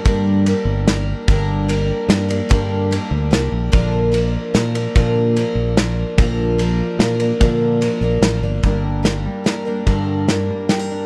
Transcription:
<<
  \new Staff \with { instrumentName = "Steel-string acoustic guitar" } { \time 3/4 \key g \minor \tempo 4 = 147 << { r2. | r2. | r2. | r2. |
r2. | r2. | r2. | <g bes d' bes'>4 d'4 bes'8 d'8~ |
d'4 d'4 g'16 bes'16 d'8 | } \\ { r2. | r2. | r2. | r2. |
r2. | r2. | r2. | g,4. g4. |
g,4. g4. | } >> }
  \new Staff \with { instrumentName = "Twelve-string acoustic guitar" } { \time 3/4 \key g \minor <g, d g bes d' bes'>4 <g bes d' bes'>4 <g bes d' bes'>4 | <g, d g bes d' bes'>4 <g bes d' bes'>4 <g bes d' bes'>8 <g bes d' bes'>8 | <g, d g bes d' bes'>4 <g bes d' bes'>4 <g bes d' bes'>4 | <bes, d f bes d' bes'>4 <f bes d' bes'>4 <f bes d' bes'>8 <f bes d' bes'>8 |
<bes, d f bes d' bes'>4 <f bes d' bes'>4 <f bes d' bes'>4 | <bes, d f bes d' bes'>4 <f bes d' bes'>4 <f bes d' bes'>8 <f bes d' bes'>8 | <bes, d f bes d' bes'>4 <f bes d' bes'>8 <f bes d' bes'>8 <f bes d' bes'>8 <f bes d' bes'>8 | <g, d g bes d' bes'>4 <g bes d' bes'>4 <g bes d' bes'>8 <g bes d' bes'>8 |
<g, d g bes d' bes'>4 <g bes d' bes'>4 <g bes d' bes'>4 | }
  \new Staff \with { instrumentName = "Fingered electric bass" } { \clef bass \time 3/4 \key g \minor g,4. g,,4. | g,,2 g,4 | g,4. d,8 c,8 bes,,8 | bes,,2 bes,4 |
bes,4. bes,,4. | bes,,2 bes,4 | bes,4. bes,,8 a,,8 g,,8 | g,,2 r4 |
g,2 r4 | }
  \new DrumStaff \with { instrumentName = "Drums" } \drummode { \time 3/4 <bd cymr>4 cymr4 <cymr sn>4 | <bd cymr>4 cymr4 <cymr sn>8 cymr8 | <bd cymr>4 cymr4 <cymr sn>4 | <bd cymr>4 cymr4 <cymr sn>8 cymr8 |
<bd cymr>4 cymr4 <cymr sn>4 | <bd cymr>4 cymr4 <cymr sn>8 cymr8 | <bd cymr>4 cymr4 <cymr sn>4 | <bd cymr>4 <cymr sn>4 <cymr sn>4 |
<bd cymr>4 <cymr sn>4 <cymr sn>4 | }
>>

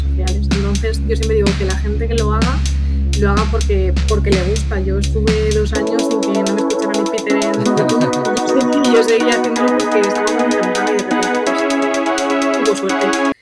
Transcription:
<<
  \new Staff \with { instrumentName = "Supersaw synth" } { \time 4/4 \key a \lydian \tempo 4 = 126 r1 | r1 | r1 | <cis' e' a' b' cis''>8. <cis' e' a' b' cis''>8 <cis' e' a' b' e''>8 <cis' e' a' b' cis''>8. <cis' e' a' b' e''>16 r8 <cis' e' a' b' e''>8 r16 |
<b dis' fis' b' dis''>8. <b dis' fis' b' dis''>8 <b dis' fis' b' fis''>8 <b dis' fis' b' dis''>8. <b dis' fis' b' fis''>16 r8 <b dis' fis' b' fis''>8 r16 | <b dis' gis' b' dis''>8. <b dis' gis' b' dis''>8 <b dis' gis' b' fis''>8 <b dis' gis' b' dis''>8. <b dis' gis' b' fis''>16 r8 <b dis' gis' b' fis''>8 r16 | <cis' e' gis' cis'' e''>8. <cis' e' gis' cis'' e''>8 <cis' e' gis' cis'' fis''>8 <cis' e' gis' cis'' e''>8. r8 <cis' e' gis' cis'' fis''>16 <cis' e' gis' cis'' fis''>16 <cis' e' gis' cis'' gis''>16 r16 | }
  \new Staff \with { instrumentName = "Detuned saw bass" } { \clef bass \time 4/4 \key a \lydian cis,1 | cis,1 | cis,1 | r1 |
r1 | r1 | r1 | }
  \new DrumStaff \with { instrumentName = "Drums" } \drummode { \time 4/4 r8 hho8 sn8 hho8 r8 hho8 sn8 hho8 | r8 hho8 sn8 hho8 r8 hho8 sn8 hho8 | r16 sn16 hho8 sn8 hho8 r8 hho8 sn8 hho8 | hh16 hh16 hho16 hh16 hh16 hh16 hho16 hh16 hh16 hh16 hho16 hh16 hh16 hh16 hho16 hh16 |
hh16 hh16 hho16 hh16 hh16 hh16 hho16 hh16 hh16 hh16 hho16 hh16 hh16 hh16 hho16 hh16 | hh16 hh16 hho16 hh16 hh16 hh16 hho16 hh16 hh16 hh16 hho16 hh16 hh16 hh16 hho16 hh16 | hh16 hh16 hho16 hh16 hh16 hh16 hho16 hh16 hh16 hh16 hho16 hh16 hh16 hh16 hho16 hh16 | }
>>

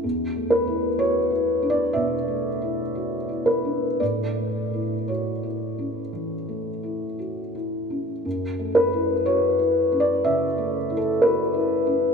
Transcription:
\new Staff \with { instrumentName = "Felt piano" } { \time 4/4 \key fis \minor \tempo 4 = 60 << { r8 b'8 cis''8. d''16 e''4. b'8 | d''4 cis''2 r4 | r8 b'8 cis''8. d''16 e''8. a'16 b'4 | } \\ { \tuplet 3/2 { e,8 a8 e'8 fis'8 e'8 d'8 b,8 a8 e'8 fis'8 e'8 d'8 } | \tuplet 3/2 { a,8 a8 e'8 fis'8 e'8 cis'8 e8 a8 e'8 fis'8 e'8 cis'8 } | \tuplet 3/2 { fis,8 a8 e'8 fis'8 e'8 cis'8 cis8 a8 e'8 fis'8 e'8 cis'8 } | } >> }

